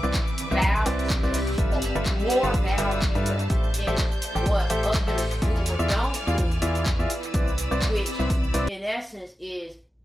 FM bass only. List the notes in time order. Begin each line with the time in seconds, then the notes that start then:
0.03 C2
0.51 C2
0.86 C2
1.23 C2
1.58 G1
1.95 G1
2.43 G1
2.78 G1
3.15 G2
3.50 A1
3.87 A1
4.35 A1
4.70 A1
5.07 A1
5.42 E2
5.79 E2
6.27 E2
6.62 E2
6.99 E2
7.34 C2
7.71 C2
8.19 C2
8.54 C2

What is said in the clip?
val to, oh, more value Right. In what others do or don't do, which in essence is